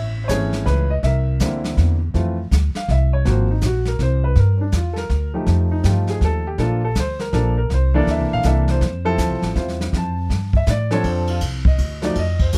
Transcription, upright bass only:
0.00 0.27 A1 medium
0.29 0.65 G#1 medium
0.66 1.02 C#2 medium
1.03 1.39 C2 medium
1.40 1.76 D2 medium
1.77 2.13 E2 medium
2.14 2.50 F2 medium
2.51 2.73 D2 medium
2.75 muted upright bass stroke soft
2.89 3.24 C2 medium
3.25 3.61 G#1 medium
3.62 3.98 A#1 medium
3.99 4.35 C2 medium
4.36 4.72 G2 medium
4.72 5.09 E2 medium
5.10 5.46 D2 medium
5.47 5.83 F2 medium
5.84 6.20 G2 medium
6.21 6.57 D#2 medium
6.58 6.94 A#1 medium
6.96 7.32 D2 medium
7.33 7.69 A#1 medium
7.70 8.06 C2 medium
8.07 8.19 D2 medium
8.19 8.31 C2 medium
8.32 8.43 A#1 medium
8.44 8.80 C2 medium
8.81 9.17 F2 medium
9.18 9.30 D2 medium
9.30 9.42 C2 medium
9.42 9.54 A1 medium
9.56 9.92 E2 medium
9.93 10.29 F2 medium
10.30 10.66 G2 medium
10.67 11.03 A2 medium
11.04 11.40 F2 medium
11.42 11.78 C2 medium
11.78 12.15 D2 medium
12.16 12.52 F2 medium
12.53 12.57 D#2 medium

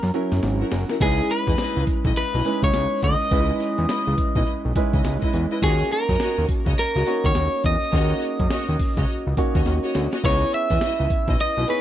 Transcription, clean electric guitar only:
0.00 0.11 A#4 medium
1.02 1.31 G#4 loud
1.31 1.84 B4 loud
2.17 2.64 B4 medium
2.64 3.01 C#5 loud
3.04 4.72 D#5 loud
5.64 5.90 G#4 loud
5.92 6.45 A#4 loud
6.79 7.26 A#4 medium
7.26 7.62 C#5 loud
7.66 9.34 D#5 loud
10.25 10.54 C#5 loud
10.54 11.36 E5 loud
11.41 11.67 D#5 loud
11.70 11.81 B4 medium

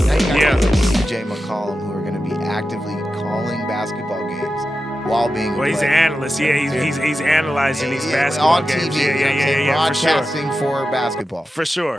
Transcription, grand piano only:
1.04 1.60 B4 medium
1.67 2.23 G#4 medium
2.31 2.86 G#4 medium
4.42 4.98 G#4 medium
5.05 5.61 F#4 medium
5.69 6.24 G#4 medium
7.80 8.36 B4 medium
8.43 8.99 G#4 medium
9.07 9.62 G#4 medium

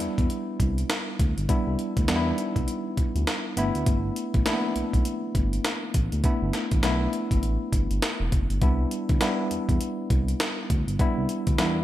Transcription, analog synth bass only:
0.01 0.08 E2 soft
0.18 0.28 E2 medium
0.60 0.84 C2 medium
1.20 1.34 D2 medium
1.38 1.47 G1 medium
1.67 1.76 C2 loud
1.97 2.06 D2 loud
2.08 2.32 E2 loud
2.56 2.65 C2 medium
2.97 3.05 D2 soft
3.15 3.25 D2 medium
3.57 3.71 G1 medium
3.75 3.84 D2 medium
3.87 4.11 G1 loud
4.35 4.44 A1 medium
4.76 4.83 B1 medium
4.94 5.03 B1 medium
5.35 5.59 G1 medium
5.95 6.09 A1 medium
6.12 6.22 D2 medium
6.42 6.52 G1 loud
6.72 6.81 A1 medium
6.83 7.07 B1 medium
7.31 7.41 G1 medium
7.43 7.58 A1 loud
7.72 7.87 G1 medium
7.91 8.00 G1 medium
8.20 8.30 E1 medium
8.32 8.47 F#1 medium
8.50 8.59 G1 medium
8.62 8.86 C2 loud
9.09 9.19 D2 medium
9.51 9.58 E2 medium
9.69 9.78 E2 medium
10.10 10.34 C2 medium
10.70 10.85 D2 medium
10.88 10.97 G1 medium
11.18 11.27 C2 loud
11.47 11.57 D2 medium
11.59 11.83 E2 loud

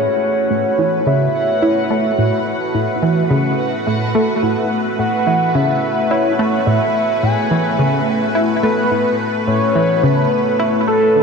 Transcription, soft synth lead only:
0.00 1.08 C#5 loud
1.07 1.64 E5 loud
1.63 1.92 C#5 medium
1.90 2.47 E5 medium
4.99 5.57 F#5 medium
5.55 6.12 E5 medium
6.11 6.68 C#5 medium
6.67 7.25 E5 loud
7.23 8.07 G#5 loud
8.63 9.16 B4 loud
9.48 10.05 C#5 loud
10.03 10.60 B4 loud
10.87 11.22 A4 loud

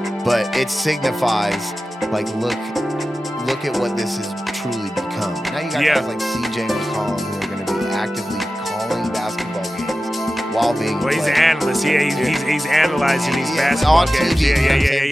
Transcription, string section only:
0.00 5.94 A4 medium
0.00 7.67 D5 medium
0.00 7.67 G5 medium
0.04 2.75 B5 medium
1.03 2.02 F3 medium
3.20 3.74 C6 medium
4.30 5.95 B5 medium
4.97 5.95 F3 medium
5.95 14.87 A4 medium
6.12 7.67 C6 medium
8.01 14.87 D5 medium
8.23 14.87 G5 medium
8.23 8.90 B5 medium
8.90 9.89 F3 medium
9.34 11.61 C6 medium
12.17 14.56 B5 medium
12.84 13.82 F3 medium

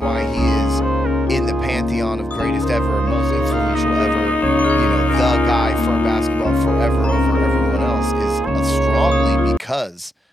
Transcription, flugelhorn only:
0.00 0.15 G#4 medium
0.15 0.25 A#4 medium
0.37 0.84 G#4 loud
0.82 1.07 C5 loud
1.06 1.27 A#4 medium
1.27 1.91 G#4 medium
2.40 2.64 G#4 medium
2.63 3.09 C5 loud
3.07 3.54 C#5 loud
3.53 3.77 F5 loud
3.75 4.42 D#5 loud
4.42 5.06 C#5 loud
5.09 5.20 A#4 medium
5.32 5.80 A#4 medium
6.45 6.66 F4 medium
6.67 7.13 G#4 loud
7.11 7.32 A#4 loud
7.33 7.76 A#4 loud
7.78 8.47 G#4 loud
8.46 9.57 C#5 loud

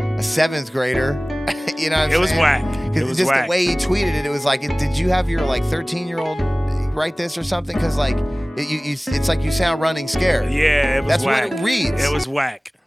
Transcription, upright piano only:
0.00 0.67 A3 medium
0.00 0.68 B3 medium
0.00 0.68 C#4 medium
0.00 0.69 E4 medium
0.00 0.69 B4 medium
0.93 1.94 A3 medium
0.93 1.95 D4 medium
0.93 1.95 E4 medium
0.93 1.96 F#4 medium
0.93 1.95 C#5 medium
2.28 2.57 G#3 medium
2.28 2.58 B3 medium
2.28 2.58 D4 medium
2.28 2.59 E4 medium
2.28 2.59 F#4 medium
2.62 3.40 G#3 medium
2.62 3.41 B3 medium
2.62 3.41 D4 medium
2.62 3.42 E4 medium
2.62 3.42 G#4 medium
3.65 4.66 A3 medium
3.65 4.66 B3 medium
3.65 4.67 C#4 medium
3.65 4.68 E4 medium
3.65 4.69 G#4 medium
4.67 5.24 A3 medium
4.67 5.25 B3 medium
4.67 5.25 C#4 medium
4.67 5.26 E4 medium
4.67 5.26 G#5 medium
5.36 6.13 A3 medium
5.36 6.14 B3 medium
5.36 6.14 C#4 medium
5.36 6.15 E4 medium
5.36 6.15 G#4 medium
6.38 7.40 A3 medium
6.38 7.40 C#4 medium
6.38 7.41 D4 medium
6.38 7.41 E4 medium
6.38 7.41 F#4 medium
7.74 8.03 G#3 medium
7.74 8.03 B3 medium
7.74 8.04 D4 medium
7.74 8.04 E4 medium
7.74 8.04 F#4 medium
8.08 8.86 G#3 medium
8.08 8.86 B3 medium
8.08 8.87 D4 medium
8.08 8.87 E4 medium
8.08 8.87 G#4 medium
9.11 10.11 A3 medium
9.11 10.12 B3 medium
9.11 10.13 C#4 medium
9.11 10.14 E4 medium
9.11 10.14 G#4 medium
10.13 10.70 A3 medium
10.13 10.70 B3 medium
10.13 10.71 C#4 medium
10.13 10.71 E4 medium
10.13 10.72 G#4 medium
10.82 11.59 A3 medium
10.82 11.59 B3 medium
10.82 11.60 C#4 medium
10.82 11.60 E4 medium
10.82 11.61 B4 medium
11.83 12.24 A3 medium
11.83 12.24 C#4 medium
11.83 12.24 D4 medium
11.83 12.24 E4 medium
11.83 11.93 F4 medium
11.93 12.24 F#4 medium

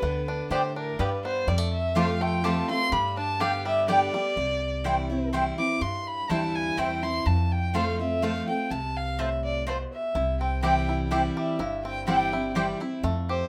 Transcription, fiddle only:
0.00 0.47 B4 loud
0.51 0.75 C5 medium
0.77 1.01 A#4 medium
1.00 1.24 B4 medium
1.25 1.50 C5 loud
1.48 1.73 D5 medium
1.73 1.98 E5 loud
1.96 2.23 F5 medium
2.21 2.46 G5 loud
2.44 2.69 A5 medium
2.70 2.94 C6 loud
2.92 3.17 B5 loud
3.18 3.42 A5 loud
3.40 3.66 F5 medium
3.66 3.87 E5 loud
3.89 5.29 D5 loud
5.59 5.83 D6 loud
5.82 6.09 C6 medium
6.07 6.31 B5 loud
6.30 6.57 A5 loud
6.55 6.80 G#5 loud
6.78 7.05 G5 medium
7.03 7.28 C6 loud
7.26 7.53 A5 medium
7.52 7.76 G5 loud
7.74 7.99 F5 medium
8.00 8.24 E5 medium
8.23 8.47 F5 loud
8.48 8.72 G5 medium
8.70 8.98 A5 medium
8.96 9.20 F5 loud
9.19 9.44 E5 medium
9.44 9.65 D5 loud
9.67 9.82 C5 medium
9.93 10.37 E5 medium
10.41 10.62 G5 medium
10.63 11.08 G5 medium
11.37 11.81 E5 medium
11.85 12.06 G5 loud
12.08 12.52 G5 loud
13.29 13.49 C5 loud

